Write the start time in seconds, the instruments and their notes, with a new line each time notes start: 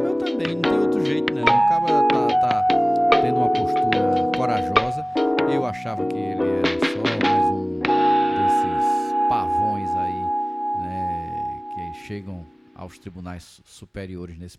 Already playing: fingered electric bass A1, tine electric piano C4 D4 E4 G4 B4
0.26 closed hi-hat
0.45 fingered electric bass A1, kick, cross-stick
0.63 fingered electric bass G#1, tine electric piano B3 C#4 D#4 F#4 A#4, kick, closed hi-hat
1.05 closed hi-hat
1.28 kick
1.43 vibraphone A#5, closed hi-hat
1.47 fingered electric bass C#2, vibraphone G#5, cross-stick
1.87 tine electric piano B3 D4 F4 G#4 A#4, closed hi-hat
2.09 fingered electric bass D2, tine electric piano B3 D4 F4 G#4 A#4, kick, cross-stick
2.29 fingered electric bass F#1, vibraphone F#5, closed hi-hat
2.51 kick
2.69 fingered electric bass A#1, tine electric piano C#4 D#4 F4 G#4 A#4, vibraphone F5, kick, closed hi-hat
3.10 fingered electric bass D2, tine electric piano C4 E4 F#4 G#4 A4, vibraphone F#5, cross-stick, closed hi-hat
3.53 fingered electric bass D2, closed hi-hat
3.76 cross-stick
3.93 fingered electric bass C#2, tine electric piano F3 B3 D#4 A#4 B4, kick, closed hi-hat
4.16 closed hi-hat
4.34 kick, closed hi-hat
4.57 closed hi-hat
4.76 fingered electric bass F#1, cross-stick, closed hi-hat
5.16 tine electric piano C#4 D#4 E4 G#4 A#4, closed hi-hat
5.38 fingered electric bass G#1, tine electric piano C#4 D#4 E4 G#4 A#4, kick
5.59 fingered electric bass B1
5.98 fingered electric bass A#1, tine electric piano C#4 D#4 F#4 A#4
6.38 fingered electric bass A1, tine electric piano C4 D4 E4 G4 B4
6.64 snare
6.82 snare
7.05 fingered electric bass A1, snare
7.17 tine electric piano B3 C#4, kick
7.22 fingered electric bass G#1, tine electric piano D#4 F#4, vibraphone G#5, snare
7.26 tine electric piano A#4
7.81 tine electric piano B3 C#4, crash
7.85 fingered electric bass G#1, tine electric piano D#4 F#4, vibraphone G#5, kick
7.90 tine electric piano A#4